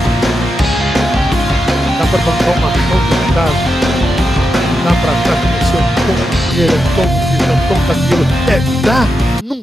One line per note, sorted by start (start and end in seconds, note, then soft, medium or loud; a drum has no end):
0.05 0.17 A#1 medium
0.05 0.22 A#2 medium
0.05 0.24 F3 medium
0.05 0.23 A#3 medium
0.05 kick medium
0.22 0.46 A#1 medium
0.22 0.40 A#2 medium
0.22 0.41 F3 medium
0.22 0.40 A#3 loud
0.22 snare loud
0.22 open hi-hat medium
0.41 0.58 A#2 medium
0.41 0.59 F3 medium
0.41 0.59 A#3 medium
0.59 0.71 C#2 loud
0.59 0.74 C#3 medium
0.59 0.76 G#3 loud
0.59 0.76 C#4 loud
0.59 kick loud
0.59 crash loud
0.64 0.79 G#4 medium
0.64 0.81 G#5 loud
0.76 0.89 C#2 medium
0.76 0.92 C#3 medium
0.76 0.93 G#3 medium
0.76 0.94 C#4 loud
0.76 1.12 F4 medium
0.81 1.13 F5 medium
0.94 1.06 C#2 medium
0.94 1.11 C#3 medium
0.94 1.11 G#3 loud
0.94 1.12 C#4 loud
0.94 snare loud
0.94 open hi-hat medium
1.12 1.25 C#2 medium
1.12 1.27 C#3 medium
1.12 1.28 G#3 medium
1.12 1.28 C#4 medium
1.12 1.31 G4 medium
1.12 kick medium
1.17 1.35 G5 medium
1.28 1.47 C#3 medium
1.28 1.48 G#3 medium
1.28 1.48 C#4 medium
1.28 1.48 F4 medium
1.28 kick loud
1.28 open hi-hat medium
1.32 1.43 G#2 medium
1.32 1.52 F5 medium
1.48 1.61 C#2 medium
1.48 1.66 C#3 medium
1.48 1.66 G#3 medium
1.48 1.67 C#4 medium
1.48 1.84 F4 medium
1.48 kick medium
1.54 1.88 F5 medium
1.67 1.90 C#2 medium
1.67 1.83 C#3 medium
1.67 1.84 G#3 medium
1.67 1.84 C#4 loud
1.67 snare loud
1.67 open hi-hat medium
1.85 2.02 C#3 medium
1.85 2.02 G#3 loud
1.85 2.02 C#4 loud
1.85 2.02 G4 medium
1.89 2.05 G5 loud
2.03 2.14 A#1 medium
2.03 2.20 A#2 medium
2.03 2.21 F3 loud
2.03 2.21 A#3 loud
2.03 2.55 F4 medium
2.03 kick loud
2.03 open hi-hat medium
2.08 2.56 F5 medium
2.20 2.32 A#1 loud
2.20 2.38 A#2 medium
2.20 2.39 F3 medium
2.20 2.40 A#3 loud
2.39 2.50 A#1 medium
2.39 2.56 A#2 medium
2.39 2.57 F3 medium
2.39 2.56 A#3 loud
2.39 snare loud
2.39 open hi-hat medium
2.57 2.69 A#1 medium
2.57 2.74 A#2 medium
2.57 2.74 F3 medium
2.57 2.75 A#3 medium
2.57 2.75 F4 medium
2.57 kick medium
2.61 2.76 F5 medium
2.74 2.87 F2 medium
2.74 2.93 A#2 medium
2.74 2.94 F3 medium
2.74 2.94 A#3 medium
2.74 3.25 A#4 medium
2.74 kick loud
2.74 open hi-hat medium
2.79 3.27 A#5 medium
2.93 3.05 A#1 medium
2.93 3.11 A#2 medium
2.93 3.12 F3 medium
2.93 3.12 A#3 loud
2.93 kick medium
3.11 3.22 A#1 medium
3.11 3.28 A#2 medium
3.11 3.30 F3 loud
3.11 3.29 A#3 loud
3.11 snare loud
3.11 open hi-hat medium
3.29 3.40 F1 medium
3.29 3.46 F2 loud
3.29 3.47 C3 loud
3.29 3.48 F3 loud
3.29 kick loud
3.46 3.58 F1 loud
3.46 3.64 F2 loud
3.46 3.65 C3 loud
3.46 3.66 F3 loud
3.46 3.64 F4 medium
3.46 open hi-hat medium
3.51 3.65 F5 loud
3.64 3.75 F1 loud
3.64 3.82 F2 medium
3.64 3.82 C3 medium
3.64 3.84 F3 loud
3.64 3.98 C4 medium
3.68 4.03 C5 medium
3.82 3.94 F1 medium
3.82 3.99 F2 medium
3.82 4.00 C3 medium
3.82 4.01 F3 loud
3.82 snare loud
3.82 open hi-hat medium
4.00 4.12 F1 medium
4.00 4.17 F2 medium
4.00 4.18 C3 medium
4.00 4.19 F3 loud
4.00 4.18 D4 medium
4.00 kick medium
4.05 4.21 D5 medium
4.17 4.30 C2 medium
4.17 4.36 F2 medium
4.17 4.37 C3 medium
4.17 4.38 F3 loud
4.17 4.86 C4 medium
4.17 4.93 C5 medium
4.17 kick loud
4.17 open hi-hat medium
4.36 4.48 F1 medium
4.36 4.53 F2 medium
4.36 4.54 C3 medium
4.36 4.55 F3 medium
4.36 kick medium
4.54 4.77 A1 medium
4.54 4.71 F2 medium
4.54 4.71 C3 loud
4.54 4.72 F3 loud
4.54 snare loud
4.54 open hi-hat medium
4.72 4.89 F2 loud
4.72 4.89 C3 medium
4.72 4.90 F3 medium
4.90 5.01 A#1 medium
4.90 5.07 A#2 loud
4.90 5.08 F3 loud
4.90 5.08 A#3 loud
4.90 5.94 F4 medium
4.90 5.95 F5 medium
4.90 kick loud
4.90 open hi-hat medium
5.08 5.19 A#1 medium
5.08 5.25 A#2 loud
5.08 5.26 F3 loud
5.08 5.26 A#3 loud
5.25 5.36 A#1 medium
5.25 5.43 A#2 medium
5.25 5.43 F3 loud
5.25 5.43 A#3 loud
5.25 snare loud
5.25 open hi-hat medium
5.43 5.55 A#1 medium
5.43 5.58 A#2 medium
5.43 5.59 F3 medium
5.43 5.60 A#3 medium
5.43 kick medium
5.60 5.73 F2 medium
5.60 5.78 A#2 medium
5.60 5.78 F3 medium
5.60 5.79 A#3 medium
5.60 kick loud
5.60 open hi-hat medium
5.79 5.91 A#1 medium
5.79 5.95 A#2 medium
5.79 5.95 F3 medium
5.79 5.96 A#3 loud
5.79 kick medium
5.96 6.20 E1 medium
5.96 6.11 A#2 loud
5.96 6.11 F3 medium
5.96 6.12 A#3 medium
5.96 snare loud
5.96 open hi-hat medium
6.12 6.31 A#2 medium
6.12 6.30 F3 loud
6.12 6.31 A#3 medium
6.12 snare medium
6.30 6.49 F1 medium
6.30 6.47 F2 medium
6.30 6.48 C3 medium
6.30 6.49 F3 loud
6.30 kick medium
6.30 crash loud
6.48 6.67 F1 medium
6.48 6.66 F2 medium
6.48 6.66 C3 medium
6.48 open hi-hat soft
6.67 6.85 F1 medium
6.67 6.84 F2 medium
6.67 6.84 C3 medium
6.67 6.95 D4 medium
6.67 6.98 D5 medium
6.67 snare loud
6.67 open hi-hat medium
6.85 7.03 F1 loud
6.85 7.01 F2 medium
6.85 7.02 C3 medium
6.85 7.03 F3 medium
6.85 kick medium
6.85 open hi-hat medium
6.95 7.04 E4 medium
6.95 7.04 E5 loud
7.02 7.21 F1 medium
7.02 7.19 F2 medium
7.02 7.20 C3 medium
7.02 7.72 F4 medium
7.02 7.79 F5 medium
7.02 kick loud
7.02 open hi-hat medium
7.20 7.39 F1 medium
7.20 7.37 F2 medium
7.20 7.38 C3 medium
7.20 open hi-hat medium
7.38 7.74 F1 medium
7.38 7.56 F2 medium
7.38 7.56 C3 medium
7.38 snare loud
7.38 open hi-hat medium
7.57 7.74 F2 medium
7.57 7.74 C3 medium
7.57 7.75 F3 loud
7.57 kick medium
7.57 open hi-hat medium
7.75 7.93 F1 loud
7.75 7.93 F2 medium
7.75 7.93 C3 medium
7.75 7.93 F3 loud
7.75 8.28 D4 medium
7.75 8.33 D5 medium
7.75 kick loud
7.75 open hi-hat medium
7.93 8.11 F1 loud
7.93 8.11 F2 medium
7.93 8.11 C3 medium
7.93 open hi-hat medium
8.11 8.29 F1 medium
8.11 8.29 F2 medium
8.11 8.29 C3 medium
8.11 snare loud
8.11 open hi-hat medium
8.29 8.47 F1 medium
8.29 8.48 F2 medium
8.29 8.48 C3 medium
8.29 8.48 F3 medium
8.29 8.82 C4 medium
8.29 8.81 C5 medium
8.29 kick medium
8.29 open hi-hat medium
8.47 8.65 F1 medium
8.47 8.65 F2 medium
8.47 8.66 C3 medium
8.47 kick loud
8.47 open hi-hat medium
8.65 8.83 F1 medium
8.65 8.82 F2 medium
8.65 8.83 C3 medium
8.65 open hi-hat medium
8.83 9.18 A1 medium
8.83 9.00 F2 medium
8.83 9.00 C3 medium
8.83 snare loud
8.83 open hi-hat medium
9.01 9.19 F2 medium
9.01 9.19 C3 loud
9.01 9.19 F3 loud
9.01 kick medium
9.01 open hi-hat medium
9.19 9.37 A#1 medium
9.19 9.37 A#2 medium
9.19 9.37 F3 loud
9.19 9.38 A#3 loud
9.19 kick medium
9.19 open hi-hat medium
9.38 9.41 A#2 medium
9.38 open hi-hat medium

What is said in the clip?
com isso? Dá para bancar o machão dentro de casa? Dá para achar que você é o dono do dinheiro, é o dono disso, é o dono daquilo? É, dá? Não